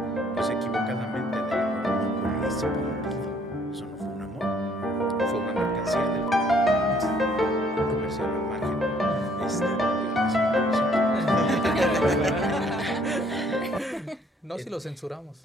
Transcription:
Already playing: G2 A#3 D4 D5
0.00 G4
0.16 C5
0.37 A#3 D4 G4 D5
0.74 A2 F#5
1.13 A3 C4 F#4
1.33 D5
1.51 A3 C4 F#4 E5
1.85 G2 A#3 D4 G4 D5
2.24 C2 A#3 D#4 G4
2.43 C5
2.63 D2 C4 D4 F#4 A4
3.04 G3 D4 G4
3.52 D3
4.00 G2
4.41 G2 D5
4.82 A#3 D4 G4
5.00 A#4
5.20 A#3 D4 G4 C5
5.56 A#1 A#4
5.87 D#5
5.93 A#3 D4 G4 D5
6.32 A#3 D4 G4 G5
6.49 F5
6.67 C2 D#5
7.02 A3 D#4 G4
7.20 C5
7.39 A3 D#4 G4 A4
7.77 D2 A4
8.19 G3 D4 G4 A#4
8.62 D2 A3 D4 F#4 D5
8.81 C5
9.00 G2 D5
9.40 A#3 D4 G4
9.61 C5
9.79 A#3 D4 G4 D5
10.16 A2 F#5
10.35 E5
10.54 A3 C4 F#4 C5
10.73 D5
10.93 A3 C4 F#4 E5
11.28 G2 A#3 D4 G4 D5
11.64 C2 A#3 D#4 G4
11.81 C5
12.02 D2 C4 D4 F#4 A4
12.41 G2 G4
12.88 A#3 D4 G4
13.31 A#3 D4 G4
13.52 C5
13.73 A#1 D5

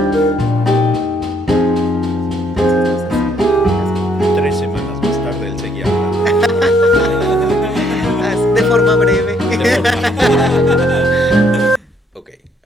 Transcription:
Already playing: D#2 D#3 G3 D4 F4 G4
0.11 A#4, kick, snare
0.38 A#1 A#2, kick, snare
0.66 A3 D#4 G4, cross-stick, snare
0.93 F2, snare
1.20 kick, snare
1.48 F2 F3 C4 D#4 G#4, kick, cross-stick, snare
1.75 snare
2.02 snare
2.29 kick, snare
2.56 F2 F3 C4 D#4 G#4 C5, kick, cross-stick, snare
2.84 snare
3.10 C#2 F3 B3 D#4, snare
3.38 A#3 E4 G4 G#4, kick, cross-stick, snare
3.65 F#2 F#3 F#4, kick, snare
3.94 snare
4.19 A#3 E4 G#4, cross-stick, snare
4.48 kick, snare
4.75 C#2 C#3, kick, snare
5.02 A#3 E4 G#4, cross-stick, snare
5.31 snare
5.57 kick, snare
5.84 F#2 F#3 A#3 E4 F#4 G#4, kick, cross-stick, snare
6.11 G#4, snare
6.39 A#4, snare
6.66 kick, snare
6.93 C#2 C#3 A#3 E4 G#4, kick, cross-stick, snare
7.21 F#4, snare
7.48 A#3 E4 G#4, snare
7.75 F#3 A#3 D#4, kick, cross-stick, snare
8.03 B1 B2 F#4, kick, snare
8.31 G#4, snare
8.58 F#3 A#3 D#4 A#4, cross-stick, snare
8.85 kick, snare
9.12 F#2, kick, snare
9.39 F#3 A#3 D#4 F#4, cross-stick, snare
9.67 snare
9.94 kick, snare
10.21 F1 F3 C4 D#4 G#4, kick, cross-stick, snare
10.49 A#4, snare
10.76 C5, snare
11.03 kick, snare
11.30 A#1 A#2 G#3 D4 F4, kick, cross-stick, snare
11.58 C5, snare

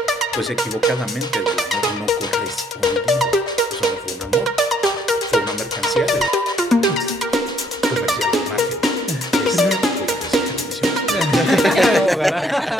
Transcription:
0.08 D5, closed hi-hat, open hi-hat
0.21 A#5, closed hi-hat
0.33 G#4, closed hi-hat
0.46 closed hi-hat
0.58 A#4, snare, closed hi-hat, open hi-hat
0.71 closed hi-hat
0.83 A#4, snare, closed hi-hat, open hi-hat
0.96 snare
1.07 closed hi-hat, open hi-hat
1.21 snare, closed hi-hat
1.33 A#4, closed hi-hat
1.46 A#4, snare
1.58 D5, closed hi-hat, open hi-hat
1.71 A#5, snare, closed hi-hat
1.83 G#4, snare, closed hi-hat
2.08 A#4, closed hi-hat, open hi-hat
2.21 snare, closed hi-hat
2.33 A#4, closed hi-hat
2.46 snare, closed hi-hat
2.58 closed hi-hat, open hi-hat
2.71 closed hi-hat
2.83 A#4, snare, closed hi-hat
2.96 A#4
3.08 D5, closed hi-hat, open hi-hat
3.21 A#5, closed hi-hat
3.33 G4, closed hi-hat
3.46 snare
3.58 A#4, snare, closed hi-hat, open hi-hat
3.71 snare, closed hi-hat
3.83 A#4, snare, closed hi-hat
4.08 closed hi-hat, open hi-hat
4.21 closed hi-hat
4.33 A#4, closed hi-hat
4.46 A#4, closed hi-hat
4.58 D5, snare, closed hi-hat, open hi-hat
4.71 A#5, closed hi-hat
4.83 G4, snare, closed hi-hat, open hi-hat
4.96 snare
5.08 A#4, closed hi-hat, open hi-hat
5.21 snare, closed hi-hat
5.33 A#4, closed hi-hat
5.45 snare
5.58 closed hi-hat, open hi-hat
5.70 snare, closed hi-hat
5.83 A#4, snare, closed hi-hat
5.96 A#4
6.08 D5, closed hi-hat, open hi-hat
6.21 A#5, snare, closed hi-hat
6.33 G4, closed hi-hat
6.46 snare, closed hi-hat
6.58 F4, closed hi-hat, open hi-hat
6.71 A#3, closed hi-hat
6.83 G4, snare, closed hi-hat
6.96 A#5
7.08 closed hi-hat, open hi-hat
7.21 A#4, closed hi-hat
7.33 A#4, snare, closed hi-hat, shaker
7.46 snare, shaker
7.58 snare, closed hi-hat, open hi-hat, shaker
7.71 snare, closed hi-hat, shaker
7.83 A#4, snare, closed hi-hat, shaker
7.96 A#4, shaker
8.08 D5, closed hi-hat, open hi-hat, shaker
8.21 A#5, closed hi-hat, shaker
8.33 G#4, snare, closed hi-hat, shaker
8.46 closed hi-hat, shaker
8.58 A#4, snare, closed hi-hat, open hi-hat, shaker
8.71 closed hi-hat, shaker
8.83 A#4, snare, closed hi-hat, open hi-hat, shaker
8.96 snare, shaker
9.08 closed hi-hat, open hi-hat, shaker
9.21 snare, closed hi-hat, shaker
9.33 A#4, snare, closed hi-hat, shaker
9.45 A#4, snare, shaker
9.58 D5, closed hi-hat, open hi-hat, shaker
9.70 A#5, snare, closed hi-hat, shaker
9.83 G#4, snare, closed hi-hat, shaker
9.96 shaker
10.08 A#4, closed hi-hat, open hi-hat, shaker
10.21 snare, closed hi-hat, shaker
10.33 A#4, snare, closed hi-hat, shaker
10.46 snare, closed hi-hat, shaker
10.57 closed hi-hat, open hi-hat, shaker
10.71 closed hi-hat, shaker
10.83 A#4, snare, closed hi-hat, shaker
10.96 A#4, shaker
11.08 D5, closed hi-hat, open hi-hat, shaker
11.21 A#5, closed hi-hat, shaker
11.33 G4, snare, closed hi-hat, shaker
11.46 snare, shaker
11.58 A#4, snare, closed hi-hat, open hi-hat, shaker
11.71 snare, closed hi-hat, shaker
11.83 A#4, snare, closed hi-hat, shaker
11.96 shaker

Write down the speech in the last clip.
pues equivocadamente, del amor no correspondido. Eso no fue un amor, fue una mercancía de lo... comercial al margen. Este, voy a recibir comisiones. Por